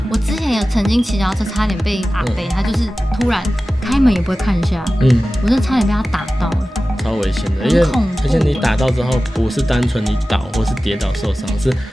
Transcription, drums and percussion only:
0.04 low conga medium
0.14 closed hi-hat medium
0.38 finger snap medium
0.38 kick loud
0.61 closed hi-hat medium
0.61 low woodblock medium
0.85 kick loud
0.99 claves medium
1.09 closed hi-hat medium
1.09 low conga loud
1.32 finger snap medium
1.32 kick loud
1.32 closed hi-hat soft
1.46 low conga medium
1.56 closed hi-hat medium
1.70 finger snap medium
1.80 kick loud
1.93 low conga loud
2.03 closed hi-hat loud
2.27 finger snap medium
2.27 kick loud
2.27 claves medium
2.50 closed hi-hat medium
2.50 low woodblock medium
2.74 kick loud
2.98 closed hi-hat medium
2.98 low woodblock medium
3.12 low conga medium
3.12 low woodblock medium
3.21 finger snap medium
3.21 kick loud
3.21 closed hi-hat soft
3.45 closed hi-hat medium
3.59 finger snap medium
3.59 claves medium
3.69 kick loud
3.82 low conga loud
3.92 closed hi-hat medium
4.16 finger snap medium
4.16 kick loud
4.39 closed hi-hat medium
4.39 low woodblock medium
4.63 kick loud
4.87 closed hi-hat medium
4.87 low conga loud
4.87 claves medium
5.10 finger snap medium
5.10 kick loud
5.10 closed hi-hat soft
5.24 low conga loud
5.34 closed hi-hat loud
5.48 finger snap medium
5.58 kick loud
5.72 low conga medium
5.81 closed hi-hat loud
6.05 finger snap medium
6.05 kick loud
6.19 claves medium
6.28 closed hi-hat medium
6.28 low woodblock medium
6.52 kick loud
6.76 closed hi-hat medium
6.76 low woodblock medium
6.90 low conga medium
6.90 low woodblock medium
6.99 finger snap medium
6.99 kick loud
6.99 closed hi-hat soft
7.23 closed hi-hat medium
7.37 finger snap medium
7.46 kick loud
7.46 maracas soft
7.60 low conga medium
7.70 closed hi-hat medium
7.70 maracas medium
7.84 maracas soft
7.94 finger snap medium
7.94 kick loud
7.94 maracas soft
8.17 closed hi-hat medium
8.17 low woodblock medium
8.17 maracas medium
8.31 maracas medium
8.41 kick loud
8.41 maracas soft
8.55 claves medium
8.65 closed hi-hat medium
8.65 low conga medium
8.65 maracas medium
8.78 maracas medium
8.88 finger snap medium
8.88 kick loud
8.88 closed hi-hat soft
8.88 maracas soft
9.02 low conga medium
9.12 closed hi-hat medium
9.12 maracas medium
9.25 finger snap medium
9.25 maracas soft
9.36 kick loud
9.36 maracas soft
9.49 low conga medium
9.59 closed hi-hat medium
9.59 maracas medium
9.73 maracas medium
9.83 finger snap medium
9.83 kick loud
9.83 claves medium
9.83 maracas soft
10.06 closed hi-hat medium
10.06 low woodblock medium
10.06 maracas medium
10.21 maracas soft
10.30 kick loud
10.30 maracas soft
10.54 closed hi-hat medium
10.54 low woodblock medium
10.54 maracas medium
10.67 low conga medium
10.67 low woodblock medium
10.67 maracas medium
10.77 finger snap medium
10.77 kick loud
10.77 closed hi-hat soft
10.77 maracas soft
11.01 closed hi-hat medium
11.01 maracas loud
11.15 finger snap medium
11.15 claves medium
11.15 maracas soft
11.24 kick loud
11.24 maracas soft
11.38 low conga medium
11.47 closed hi-hat medium
11.47 maracas medium
11.62 maracas soft
11.72 finger snap medium
11.72 kick loud
11.72 maracas soft

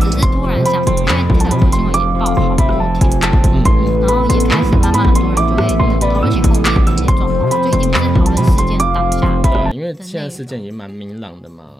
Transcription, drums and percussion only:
0.01 closed hi-hat soft
0.12 closed hi-hat medium
0.23 kick loud
0.23 closed hi-hat medium
0.66 closed hi-hat medium
0.87 closed hi-hat medium
0.97 closed hi-hat medium
1.08 clap loud
1.30 kick medium
1.40 closed hi-hat medium
1.51 closed hi-hat medium
1.62 kick loud
1.72 closed hi-hat medium
1.94 closed hi-hat medium
2.26 closed hi-hat medium
2.58 kick loud
2.58 closed hi-hat medium
2.69 cross-stick medium
3.01 kick loud
3.01 closed hi-hat medium
3.12 closed hi-hat medium
3.22 clap loud
3.22 closed hi-hat medium
3.33 kick loud
3.44 kick medium
3.44 closed hi-hat medium
3.65 kick loud
3.65 closed hi-hat medium
4.08 closed hi-hat medium
4.30 closed hi-hat medium
4.40 closed hi-hat medium
4.51 clap loud
4.73 kick loud
4.83 closed hi-hat medium
4.94 closed hi-hat medium
5.05 kick loud
5.15 closed hi-hat medium
5.37 closed hi-hat medium
5.58 cross-stick loud
5.69 closed hi-hat medium
6.01 closed hi-hat medium
6.44 kick medium
6.44 closed hi-hat medium
6.55 closed hi-hat medium
6.65 clap loud
6.65 closed hi-hat medium
6.76 kick loud
6.87 closed hi-hat soft
6.98 closed hi-hat medium
7.08 kick loud
7.08 closed hi-hat medium
7.51 closed hi-hat medium
7.73 closed hi-hat medium
7.83 closed hi-hat medium
7.94 clap loud
8.15 kick medium
8.26 closed hi-hat medium
8.37 closed hi-hat medium
8.47 kick loud
8.58 closed hi-hat medium
8.80 closed hi-hat medium
9.12 closed hi-hat medium
9.44 kick loud
9.44 closed hi-hat medium
9.55 cross-stick medium

